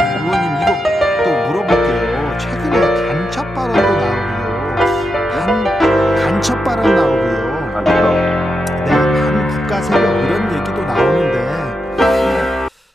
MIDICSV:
0, 0, Header, 1, 2, 480
1, 0, Start_track
1, 0, Key_signature, -2, "major"
1, 0, Tempo, 686499
1, 1194, Time_signature, 6, 3, 24, 8
1, 8869, End_track
2, 0, Start_track
2, 0, Title_t, "Grand piano"
2, 0, Program_c, 0, 0
2, 0, Control_c, 0, 64, 127
2, 0, Note_on_c, 0, 46, 56
2, 0, Note_on_c, 0, 50, 48
2, 0, Note_on_c, 0, 55, 62
2, 0, Note_on_c, 0, 77, 104
2, 0, Note_on_c, 0, 79, 102
2, 230, Note_off_c, 0, 79, 0
2, 230, Note_on_c, 0, 79, 91
2, 241, Note_off_c, 0, 77, 0
2, 278, Note_off_c, 0, 79, 0
2, 434, Note_on_c, 0, 79, 70
2, 469, Note_on_c, 0, 77, 92
2, 470, Note_off_c, 0, 79, 0
2, 584, Note_off_c, 0, 77, 0
2, 594, Note_on_c, 0, 75, 81
2, 707, Note_on_c, 0, 74, 80
2, 718, Note_off_c, 0, 75, 0
2, 831, Note_on_c, 0, 70, 64
2, 835, Note_off_c, 0, 74, 0
2, 885, Note_off_c, 0, 70, 0
2, 1161, Note_off_c, 0, 46, 0
2, 1164, Note_off_c, 0, 50, 0
2, 1166, Note_off_c, 0, 55, 0
2, 1178, Note_on_c, 0, 65, 77
2, 1186, Note_on_c, 0, 69, 71
2, 1190, Note_on_c, 0, 34, 62
2, 1191, Note_on_c, 0, 46, 57
2, 1196, Note_on_c, 0, 70, 69
2, 1204, Control_c, 0, 64, 0
2, 1204, Note_on_c, 0, 74, 77
2, 1329, Control_c, 0, 64, 127
2, 1772, Note_off_c, 0, 65, 0
2, 1776, Note_off_c, 0, 69, 0
2, 1781, Note_off_c, 0, 70, 0
2, 1785, Note_off_c, 0, 74, 0
2, 1898, Note_on_c, 0, 65, 65
2, 1908, Note_on_c, 0, 69, 61
2, 1916, Note_on_c, 0, 70, 59
2, 1928, Note_on_c, 0, 73, 57
2, 1966, Note_off_c, 0, 73, 0
2, 1973, Note_on_c, 0, 74, 72
2, 2492, Note_off_c, 0, 65, 0
2, 2497, Note_off_c, 0, 69, 0
2, 2501, Note_off_c, 0, 70, 0
2, 2530, Note_off_c, 0, 74, 0
2, 2603, Note_off_c, 0, 34, 0
2, 2603, Note_off_c, 0, 46, 0
2, 2616, Note_on_c, 0, 65, 74
2, 2624, Note_on_c, 0, 67, 71
2, 2627, Note_on_c, 0, 43, 65
2, 2628, Note_on_c, 0, 31, 60
2, 2633, Note_on_c, 0, 69, 53
2, 2643, Control_c, 0, 64, 0
2, 2643, Note_on_c, 0, 74, 86
2, 2678, Note_off_c, 0, 69, 0
2, 2679, Note_on_c, 0, 71, 72
2, 2749, Control_c, 0, 64, 127
2, 3211, Note_off_c, 0, 65, 0
2, 3215, Note_off_c, 0, 67, 0
2, 3224, Note_off_c, 0, 74, 0
2, 3242, Note_off_c, 0, 71, 0
2, 3336, Note_on_c, 0, 65, 69
2, 3348, Note_on_c, 0, 67, 65
2, 3356, Note_on_c, 0, 71, 63
2, 3364, Note_on_c, 0, 77, 76
2, 3594, Note_off_c, 0, 71, 0
2, 3595, Note_on_c, 0, 74, 55
2, 3596, Note_on_c, 0, 69, 46
2, 3598, Note_off_c, 0, 77, 0
2, 3822, Note_off_c, 0, 69, 0
2, 3822, Note_off_c, 0, 74, 0
2, 3831, Note_on_c, 0, 77, 61
2, 3832, Note_on_c, 0, 71, 52
2, 3931, Note_off_c, 0, 65, 0
2, 3937, Note_off_c, 0, 67, 0
2, 3946, Note_off_c, 0, 71, 0
2, 3946, Note_off_c, 0, 77, 0
2, 3953, Note_on_c, 0, 79, 60
2, 3955, Note_on_c, 0, 74, 50
2, 4041, Note_off_c, 0, 43, 0
2, 4042, Note_off_c, 0, 31, 0
2, 4056, Note_on_c, 0, 64, 81
2, 4067, Note_on_c, 0, 67, 74
2, 4070, Note_on_c, 0, 43, 66
2, 4072, Note_on_c, 0, 31, 67
2, 4075, Note_on_c, 0, 70, 70
2, 4082, Control_c, 0, 64, 0
2, 4082, Note_on_c, 0, 72, 94
2, 4180, Note_off_c, 0, 79, 0
2, 4181, Note_off_c, 0, 74, 0
2, 4209, Control_c, 0, 64, 127
2, 4651, Note_off_c, 0, 64, 0
2, 4656, Note_off_c, 0, 67, 0
2, 4660, Note_off_c, 0, 70, 0
2, 4664, Note_off_c, 0, 72, 0
2, 4779, Note_on_c, 0, 64, 68
2, 4785, Note_on_c, 0, 67, 61
2, 4793, Note_on_c, 0, 70, 63
2, 4806, Note_on_c, 0, 72, 74
2, 5372, Note_off_c, 0, 64, 0
2, 5375, Note_off_c, 0, 67, 0
2, 5379, Note_off_c, 0, 70, 0
2, 5386, Note_off_c, 0, 72, 0
2, 5483, Note_off_c, 0, 43, 0
2, 5484, Note_off_c, 0, 31, 0
2, 5495, Note_on_c, 0, 63, 78
2, 5502, Note_on_c, 0, 65, 70
2, 5507, Note_on_c, 0, 29, 66
2, 5510, Note_on_c, 0, 41, 67
2, 5512, Note_on_c, 0, 68, 59
2, 5522, Control_c, 0, 64, 0
2, 5522, Note_on_c, 0, 72, 84
2, 5557, Note_off_c, 0, 68, 0
2, 5558, Note_on_c, 0, 69, 66
2, 5665, Control_c, 0, 64, 127
2, 6091, Note_off_c, 0, 63, 0
2, 6094, Note_off_c, 0, 65, 0
2, 6104, Note_off_c, 0, 72, 0
2, 6122, Note_off_c, 0, 69, 0
2, 6202, Note_off_c, 0, 29, 0
2, 6203, Note_off_c, 0, 41, 0
2, 6219, Note_on_c, 0, 62, 63
2, 6226, Note_on_c, 0, 66, 59
2, 6230, Note_on_c, 0, 38, 62
2, 6232, Note_on_c, 0, 50, 60
2, 6238, Note_on_c, 0, 69, 59
2, 6240, Control_c, 0, 64, 0
2, 6245, Note_on_c, 0, 72, 69
2, 6359, Control_c, 0, 64, 127
2, 6812, Note_off_c, 0, 62, 0
2, 6816, Note_off_c, 0, 66, 0
2, 6822, Note_off_c, 0, 69, 0
2, 6825, Note_off_c, 0, 72, 0
2, 6923, Note_off_c, 0, 38, 0
2, 6924, Note_off_c, 0, 50, 0
2, 6934, Note_on_c, 0, 65, 79
2, 6942, Note_on_c, 0, 67, 68
2, 6948, Note_on_c, 0, 31, 62
2, 6949, Note_on_c, 0, 43, 64
2, 6951, Note_on_c, 0, 70, 68
2, 6961, Control_c, 0, 64, 0
2, 6961, Note_on_c, 0, 74, 84
2, 7067, Control_c, 0, 64, 127
2, 7530, Note_off_c, 0, 65, 0
2, 7534, Note_off_c, 0, 67, 0
2, 7539, Note_off_c, 0, 70, 0
2, 7544, Note_off_c, 0, 74, 0
2, 7658, Note_on_c, 0, 65, 60
2, 7663, Note_on_c, 0, 67, 60
2, 7674, Note_on_c, 0, 70, 63
2, 7683, Note_on_c, 0, 72, 73
2, 8252, Note_off_c, 0, 65, 0
2, 8255, Note_off_c, 0, 67, 0
2, 8260, Note_off_c, 0, 70, 0
2, 8265, Note_off_c, 0, 72, 0
2, 8363, Note_off_c, 0, 31, 0
2, 8363, Note_off_c, 0, 43, 0
2, 8379, Note_on_c, 0, 67, 79
2, 8386, Note_on_c, 0, 70, 70
2, 8393, Note_on_c, 0, 36, 67
2, 8393, Note_on_c, 0, 48, 62
2, 8396, Note_on_c, 0, 72, 69
2, 8400, Control_c, 0, 64, 0
2, 8403, Note_on_c, 0, 76, 89
2, 8531, Control_c, 0, 64, 127
2, 8869, Note_off_c, 0, 36, 0
2, 8869, Note_off_c, 0, 48, 0
2, 8869, Note_off_c, 0, 67, 0
2, 8869, Note_off_c, 0, 70, 0
2, 8869, Note_off_c, 0, 72, 0
2, 8869, Note_off_c, 0, 76, 0
2, 8869, End_track
0, 0, End_of_file